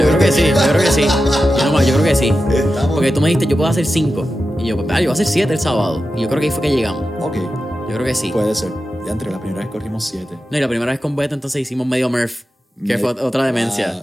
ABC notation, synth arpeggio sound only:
X:1
M:4/4
L:1/16
Q:1/4=86
K:Fm
V:1 name="Synth arpeggio sound" clef=bass
D,, G,, D,, G,, A,, D,, D,, D,, D,, D, F,, A,, D,, G,, D,, G,, | F,, F, A,, C, F,, B,, F,, B,, C, F,, F,, F,, F,, F, A,, C, | F,, B,, F,, B,, C, F,, F,, F,, F,, F, A,, C, F,, B,, F,, B,, | C, F,, F,, F,, F,, F, A,, C, F,, B,, F,, B,, C, F,, F,, F,, |
F,, F, A,, C, F,, B,, F,, B,, C, F,, C, F,, C F,, A, C, |]